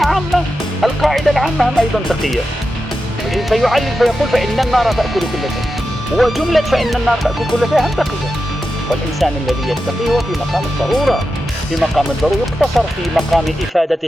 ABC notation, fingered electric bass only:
X:1
M:4/4
L:1/16
Q:1/4=105
K:none
V:1 name="Fingered electric bass" clef=bass
G,,,2 G,,,2 ^F,,2 G,,,2 ^F,,,2 G,,,2 G,,,2 _E,,,2 | D,,,2 D,,,2 C,,2 D,,,2 C,,2 D,,,2 D,,,2 D,,,2 | D,,,2 D,,,2 C,,2 D,,,2 C,,2 D,,,2 D,,,2 D,,,2 | G,,,2 G,,,2 ^F,,2 G,,,2 ^F,,,2 G,,,2 G,,,2 G,,,2 |
G,,,2 G,,,2 ^F,,2 G,,,2 ^F,,,2 G,,,2 G,,,2 G,,,2 | D,,, D,,, _B,,, D,,, D,,, D,,, D,,, D,,,2 D,,, D,,, _E,,, D,,, D,,, D,,, G,,, |]